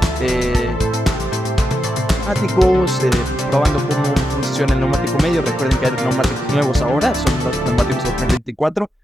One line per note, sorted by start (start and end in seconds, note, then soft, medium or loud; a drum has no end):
0.00 0.25 D2 loud
0.00 0.26 D3 medium
0.00 0.14 D3 medium
0.00 0.53 F3 medium
0.00 0.26 A3 medium
0.00 0.26 E4 medium
0.00 0.26 F4 medium
0.00 0.25 A4 loud
0.00 0.53 D5 medium
0.00 0.26 E5 loud
0.00 2.58 E5 medium
0.00 0.53 A5 medium
0.00 kick loud
0.00 snare loud
0.00 clap medium
0.00 closed hi-hat loud
0.16 0.23 E3 medium
0.16 closed hi-hat medium
0.28 0.40 D1 loud
0.28 0.62 A2 medium
0.28 0.36 F3 loud
0.28 0.62 A3 medium
0.28 0.62 C4 medium
0.28 0.62 E4 medium
0.28 0.62 A4 medium
0.28 closed hi-hat loud
0.41 0.53 D1 loud
0.41 0.53 A3 medium
0.41 closed hi-hat medium
0.55 0.77 A1 loud
0.55 0.66 C3 medium
0.55 2.59 A4 medium
0.55 1.08 A4 loud
0.55 6.71 C5 medium
0.55 4.64 C6 medium
0.55 kick loud
0.55 closed hi-hat medium
0.67 0.80 E3 loud
0.80 1.01 A2 medium
0.80 0.91 A2 medium
0.80 0.87 A3 medium
0.80 1.01 A3 medium
0.80 1.01 C4 medium
0.80 1.01 E4 medium
0.80 1.01 C5 loud
0.80 kick medium
0.80 closed hi-hat medium
0.93 1.04 A2 loud
0.93 1.05 C4 medium
0.93 closed hi-hat medium
1.06 1.29 A1 medium
1.06 1.18 C3 medium
1.06 1.60 G4 loud
1.06 kick loud
1.06 snare loud
1.06 clap loud
1.06 closed hi-hat medium
1.19 1.26 E3 medium
1.19 closed hi-hat medium
1.32 1.43 A2 medium
1.32 1.81 A2 medium
1.32 1.39 A3 loud
1.32 1.81 A3 medium
1.32 1.81 C4 medium
1.32 1.81 E4 medium
1.32 1.81 C5 medium
1.32 closed hi-hat medium
1.45 1.56 A2 medium
1.45 1.57 C4 medium
1.45 closed hi-hat medium
1.58 1.69 A1 loud
1.58 1.70 C3 medium
1.58 2.36 A4 loud
1.58 kick loud
1.58 clap medium
1.58 closed hi-hat medium
1.71 1.83 E3 loud
1.71 closed hi-hat medium
1.71 high tom medium
1.84 1.95 A2 medium
1.84 2.33 A2 medium
1.84 2.33 A3 medium
1.84 1.91 A3 medium
1.84 2.33 C4 medium
1.84 2.33 E4 medium
1.84 2.33 D5 loud
1.84 closed hi-hat medium
1.96 2.08 A2 loud
1.96 2.08 C4 medium
1.96 closed hi-hat medium
1.96 high tom medium
2.10 2.32 A1 loud
2.10 2.21 C3 medium
2.10 kick loud
2.10 snare loud
2.10 clap loud
2.10 closed hi-hat medium
2.23 2.30 E3 medium
2.23 closed hi-hat medium
2.36 2.47 A2 loud
2.36 2.68 C3 medium
2.36 2.68 G3 medium
2.36 2.43 A3 loud
2.36 2.68 C4 medium
2.36 2.68 D4 medium
2.36 2.68 A#4 medium
2.36 closed hi-hat medium
2.36 high tom medium
2.48 2.59 A2 loud
2.48 2.60 C4 medium
2.48 closed hi-hat medium
2.61 2.83 C2 loud
2.61 2.73 C3 medium
2.61 4.66 G4 medium
2.61 3.15 A4 loud
2.61 8.37 D5 medium
2.61 kick loud
2.61 closed hi-hat medium
2.74 2.87 D3 loud
2.87 2.98 C3 medium
2.87 3.08 C3 medium
2.87 2.94 G3 medium
2.87 3.08 G3 medium
2.87 3.08 C4 medium
2.87 3.08 D4 medium
2.87 3.08 C5 medium
2.87 closed hi-hat medium
3.00 3.11 C3 loud
3.00 3.12 C4 medium
3.00 closed hi-hat medium
3.12 3.35 C2 medium
3.12 3.25 C3 medium
3.12 3.66 G4 loud
3.12 kick loud
3.12 snare loud
3.12 clap medium
3.12 closed hi-hat medium
3.26 3.33 D3 medium
3.26 closed hi-hat medium
3.39 3.50 C3 medium
3.39 3.88 C3 medium
3.39 3.46 G3 loud
3.39 3.88 G3 medium
3.39 3.88 C4 medium
3.39 3.88 D4 medium
3.39 3.88 C5 medium
3.39 closed hi-hat loud
3.52 3.63 C3 medium
3.52 3.64 C4 medium
3.52 closed hi-hat medium
3.52 high tom medium
3.65 3.76 C2 loud
3.65 3.77 C3 medium
3.65 3.93 F4 loud
3.65 kick loud
3.65 clap medium
3.65 closed hi-hat medium
3.78 3.90 D3 loud
3.78 closed hi-hat medium
3.78 high tom medium
3.91 4.02 C3 medium
3.91 4.39 C3 medium
3.91 4.39 G3 medium
3.91 3.98 G3 medium
3.91 4.39 C4 medium
3.91 4.39 D4 medium
3.91 4.43 A4 loud
3.91 4.39 D5 loud
3.91 closed hi-hat medium
4.04 4.15 C3 loud
4.04 4.15 C4 medium
4.04 closed hi-hat medium
4.16 4.39 C2 loud
4.16 4.28 C3 medium
4.16 kick loud
4.16 snare loud
4.16 clap medium
4.16 closed hi-hat medium
4.30 4.37 D3 medium
4.30 closed hi-hat medium
4.43 4.75 A#2 medium
4.43 4.54 C3 loud
4.43 4.50 G3 loud
4.43 4.75 A#3 medium
4.43 4.75 D4 medium
4.43 4.75 F4 medium
4.43 4.75 A#4 medium
4.43 closed hi-hat medium
4.55 4.66 C3 loud
4.55 4.67 C4 medium
4.55 closed hi-hat medium
4.68 4.91 A#1 loud
4.68 4.80 C3 medium
4.68 6.73 F4 medium
4.68 5.22 F4 loud
4.68 6.73 A#5 medium
4.68 kick loud
4.68 closed hi-hat medium
4.81 4.94 D3 loud
4.93 5.05 A#2 medium
4.93 5.15 A#2 medium
4.93 5.01 F3 medium
4.93 5.15 A#3 medium
4.93 5.15 D4 medium
4.93 5.15 F4 medium
4.93 5.15 C5 loud
4.93 kick medium
4.93 closed hi-hat medium
5.07 5.18 A#2 loud
5.07 5.19 A#3 medium
5.07 closed hi-hat medium
5.19 5.42 A#1 medium
5.19 5.32 C3 medium
5.19 5.48 G4 loud
5.19 kick loud
5.19 snare loud
5.19 clap medium
5.19 closed hi-hat loud
5.33 5.40 D3 medium
5.33 closed hi-hat medium
5.46 5.95 A#2 medium
5.46 5.57 A#2 medium
5.46 5.53 F3 loud
5.46 5.95 A#3 medium
5.46 5.95 D4 medium
5.46 5.95 F4 medium
5.46 5.74 A4 loud
5.46 5.95 C5 medium
5.46 closed hi-hat medium
5.59 5.70 A#2 medium
5.59 5.71 A#3 medium
5.59 closed hi-hat medium
5.71 5.83 A#1 loud
5.71 5.83 C3 medium
5.71 6.25 A#4 loud
5.71 kick loud
5.71 clap medium
5.71 closed hi-hat medium
5.85 5.97 D3 loud
5.85 closed hi-hat medium
5.85 high tom medium
5.98 6.09 A#2 loud
5.98 6.09 A#2 medium
5.98 6.05 F3 medium
5.98 6.09 A#3 medium
5.98 6.09 D4 medium
5.98 6.09 F4 medium
5.98 6.09 F5 loud
5.98 closed hi-hat medium
6.11 6.22 A#2 medium
6.11 6.46 A#2 medium
6.11 6.46 A#3 medium
6.11 6.22 A#3 medium
6.11 6.46 D4 medium
6.11 6.46 F4 medium
6.11 6.46 C5 medium
6.11 closed hi-hat medium
6.11 high tom medium
6.24 6.35 A#1 medium
6.24 6.35 C3 medium
6.24 6.63 G4 loud
6.24 kick loud
6.24 snare loud
6.24 clap medium
6.24 closed hi-hat medium
6.36 6.43 D3 medium
6.36 closed hi-hat medium
6.49 6.60 A#2 medium
6.49 6.98 D3 medium
6.49 6.56 F3 loud
6.49 6.98 A3 medium
6.49 6.98 E4 medium
6.49 6.98 F4 medium
6.49 6.98 D5 medium
6.49 closed hi-hat medium
6.49 high tom medium
6.62 6.73 A#2 loud
6.62 6.74 A#3 medium
6.62 closed hi-hat medium
6.75 6.97 D2 loud
6.75 6.87 D3 medium
6.75 8.37 F3 medium
6.75 7.29 D4 loud
6.75 8.37 E5 medium
6.75 8.37 A5 medium
6.75 kick loud
6.75 closed hi-hat medium
6.88 7.00 E3 loud
7.01 7.12 D1 medium
7.01 7.22 D3 medium
7.01 7.08 F3 medium
7.01 7.22 A3 medium
7.01 7.22 E4 medium
7.01 7.22 F4 medium
7.01 7.22 D5 loud
7.01 closed hi-hat medium
7.14 7.25 D1 loud
7.14 7.26 A3 medium
7.14 closed hi-hat medium
7.27 7.49 D2 medium
7.27 7.38 D3 medium
7.27 7.80 A4 loud
7.27 kick loud
7.27 snare loud
7.27 clap medium
7.27 closed hi-hat medium
7.40 7.47 E3 medium
7.40 closed hi-hat medium
7.53 7.64 D1 medium
7.53 8.02 D3 medium
7.53 7.60 F3 loud
7.53 8.02 A3 medium
7.53 8.02 E4 medium
7.53 8.02 F4 medium
7.53 8.02 D5 medium
7.53 closed hi-hat medium
7.66 7.77 D1 medium
7.66 7.77 A3 medium
7.66 closed hi-hat medium
7.66 high tom medium
7.78 7.90 D2 loud
7.78 7.90 D3 medium
7.78 8.32 G4 loud
7.78 kick loud
7.78 clap medium
7.78 closed hi-hat medium
7.91 8.04 E3 loud
7.91 closed hi-hat medium
7.91 high tom medium
8.04 8.16 D1 medium
8.04 8.37 D3 medium
8.04 8.11 F3 medium
8.04 8.37 A3 medium
8.04 8.37 E4 medium
8.04 8.37 F4 medium
8.04 8.37 E5 loud
8.04 closed hi-hat medium
8.17 8.29 D1 loud
8.17 8.29 A3 medium
8.17 closed hi-hat medium
8.29 8.37 D2 loud
8.29 8.37 D3 medium
8.29 8.37 F4 loud
8.29 kick loud
8.29 snare loud
8.29 clap medium
8.29 closed hi-hat medium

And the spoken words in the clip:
eh, neumáticos, eh, probando cómo funciona el neumático medio. Recuerden que hay neumáticos nuevos ahora, son los neumáticos 2024.